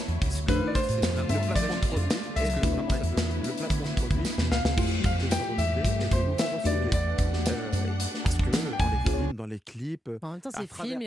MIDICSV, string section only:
0, 0, Header, 1, 2, 480
1, 0, Start_track
1, 0, Tempo, 536193
1, 432, Time_signature, 4, 2, 24, 8
1, 8342, End_track
2, 0, Start_track
2, 0, Title_t, "String section"
2, 0, Program_c, 0, 48
2, 0, Note_on_c, 0, 50, 76
2, 0, Note_on_c, 0, 54, 73
2, 0, Note_on_c, 0, 64, 79
2, 0, Note_on_c, 0, 73, 69
2, 410, Note_off_c, 0, 64, 0
2, 410, Note_off_c, 0, 73, 0
2, 411, Note_off_c, 0, 50, 0
2, 411, Note_off_c, 0, 54, 0
2, 424, Note_on_c, 0, 57, 71
2, 426, Note_on_c, 0, 65, 90
2, 427, Note_on_c, 0, 50, 75
2, 427, Note_on_c, 0, 55, 63
2, 2333, Note_off_c, 0, 57, 0
2, 2334, Note_off_c, 0, 55, 0
2, 2334, Note_off_c, 0, 65, 0
2, 2356, Note_on_c, 0, 54, 64
2, 2358, Note_on_c, 0, 64, 85
2, 2361, Note_on_c, 0, 59, 73
2, 4239, Note_off_c, 0, 50, 0
2, 4258, Note_off_c, 0, 54, 0
2, 4259, Note_off_c, 0, 64, 0
2, 4260, Note_off_c, 0, 59, 0
2, 4274, Note_on_c, 0, 57, 71
2, 4276, Note_on_c, 0, 53, 77
2, 4277, Note_on_c, 0, 67, 83
2, 5939, Note_off_c, 0, 53, 0
2, 5939, Note_off_c, 0, 67, 0
2, 5953, Note_on_c, 0, 62, 78
2, 5957, Note_on_c, 0, 78, 78
2, 8077, Note_off_c, 0, 57, 0
2, 8093, Note_off_c, 0, 78, 0
2, 8111, Note_on_c, 0, 59, 71
2, 8111, Note_on_c, 0, 65, 84
2, 8113, Note_on_c, 0, 49, 72
2, 8342, Note_off_c, 0, 49, 0
2, 8342, Note_off_c, 0, 59, 0
2, 8342, Note_off_c, 0, 62, 0
2, 8342, Note_off_c, 0, 65, 0
2, 8342, End_track
0, 0, End_of_file